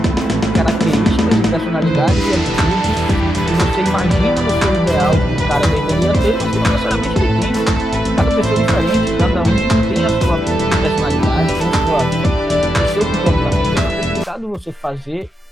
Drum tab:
CC |----------------|x---------------|----------------|----------------|
HH |xxxxxxxxx-xx----|x-xxxxxxx-xxxxxx|x-xxxxxxx-xxxxxx|x-xxxxxxx-xxxxxx|
CP |----------------|----x-------x---|----x-------x---|----x-------x---|
SD |oooooooooooo----|----------------|----------------|----------------|
T1 |--------------o-|----------------|----------------|----------------|
T2 |---------------o|----------------|----------------|----------------|
BD |o---o---o-------|o---o---o---o---|o---o---o-o-o---|o---o---o---o---|

CC |----------------|----------------|----------------|
HH |xxxxxxxxx-xxxxxx|x-xxxxxxx-xxxxxx|x-xxxxxxx-xxxxxx|
CP |----x-------x---|----x-------x---|----x-------x---|
SD |----------------|----------------|----------------|
T1 |----------------|----------------|----------------|
T2 |----------------|----------------|----------------|
BD |o---o---o-o-o---|o---o---o---o---|o---o---o-o-o---|